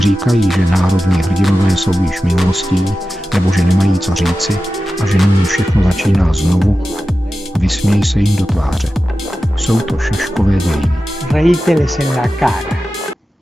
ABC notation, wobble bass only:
X:1
M:4/4
L:1/16
Q:"Swing 16ths" 1/4=128
K:Em
V:1 name="Wobble bass" clef=bass
z16 | z16 | z16 | E,,,4 G,,,3 E,,,3 E,,2 z4 |
E,,,4 z4 G,,,2 z2 E,,,4 | E,,,4 G,,,3 E,,,3 E,,2 z4 | E,,,4 D,,4 E,,2 E,,, D,, E,,,3 E,, |]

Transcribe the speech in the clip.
říkají, že národní hrdinové jsou již minulostí, nebo že nemají co říci a že nyní všechno začíná znovu, vysměj se jim do tváře. Jsou to šaškové dějin,